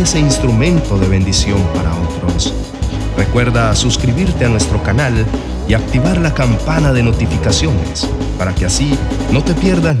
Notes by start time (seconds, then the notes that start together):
Already playing: G#1 B3 D#4 F#4 G#4 B4
0.05 snare
0.13 snare, closed hi-hat
0.22 D#5
0.31 snare, closed hi-hat
0.40 kick
0.48 closed hi-hat
0.58 C#5
0.66 closed hi-hat
0.76 snare
0.84 closed hi-hat
0.94 snare
1.02 snare, closed hi-hat
1.12 kick
1.20 D#2 B3 D#4 F#4 G#4 B4, snare, closed hi-hat
1.38 B3 D#4 F#4 G#4 B4, kick, closed hi-hat
1.48 G#4, snare
1.56 snare, closed hi-hat
1.66 C#5
1.75 snare, closed hi-hat
1.83 kick
1.92 closed hi-hat
2.02 B4, snare
2.10 snare, closed hi-hat
2.28 G#1, snare, closed hi-hat
2.37 kick
2.46 snare, open hi-hat
2.64 B3 D#4 F#4 G#4 B4, closed hi-hat
2.73 snare
2.82 G#1 B3 D#4 F#4 G#4 B4, kick, closed hi-hat
2.92 snare
3.00 snare, closed hi-hat
3.18 snare, closed hi-hat
3.28 kick
3.36 closed hi-hat
3.55 closed hi-hat
3.63 snare
3.72 kick, closed hi-hat
3.82 snare
3.90 snare, closed hi-hat
3.99 kick, closed hi-hat
4.08 D#2 B3 D#4 F#4 G#4 B4, snare
4.17 snare, closed hi-hat
4.26 B3 D#4 F#4 G#4 B4, kick, closed hi-hat
4.35 snare
4.44 snare, closed hi-hat
4.61 snare, closed hi-hat
4.71 kick
4.98 closed hi-hat
5.07 snare
5.16 G#1, kick, closed hi-hat
5.26 snare
5.33 B1, snare, open hi-hat
5.61 D#2
5.70 G#1 B3 D#4 F#4 G#4 B4, kick, closed hi-hat
5.79 snare
5.88 snare, closed hi-hat
5.97 D#5
6.05 snare, closed hi-hat
6.15 kick
6.24 closed hi-hat
6.33 C#5
6.42 closed hi-hat
6.50 snare
6.59 closed hi-hat
6.70 snare
6.77 B4, snare, closed hi-hat
6.86 kick
6.95 D#2 B3 D#4 F#4 G#4 B4, snare, closed hi-hat
7.13 B3 D#4 F#4 G#4 B4, kick, closed hi-hat
7.24 snare
7.31 snare, closed hi-hat
7.41 B4
7.49 snare, closed hi-hat
7.58 kick
7.67 closed hi-hat
7.77 snare
7.85 snare, closed hi-hat
8.03 G#1 G#4, snare, closed hi-hat
8.12 G#4, kick
8.20 snare, open hi-hat
8.39 B3 D#4 F#4 G#4 B4, closed hi-hat
8.49 snare
8.57 G#1 B3 D#4 F#4 G#4 B4, kick, closed hi-hat
8.66 snare
8.74 snare, closed hi-hat
8.92 snare, closed hi-hat
9.02 kick
9.10 snare, closed hi-hat
9.20 snare, closed hi-hat
9.28 snare, closed hi-hat
9.38 snare
9.46 snare, closed hi-hat
9.57 snare, closed hi-hat
9.64 snare, closed hi-hat
9.74 snare, closed hi-hat
9.82 D#2 B3 D#4 F#4 G#4 B4, snare, closed hi-hat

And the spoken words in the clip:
ese instrumento de bendición para otros. Recuerda suscribirte a nuestro canal y activar la campana de notificaciones para que así no te pierdas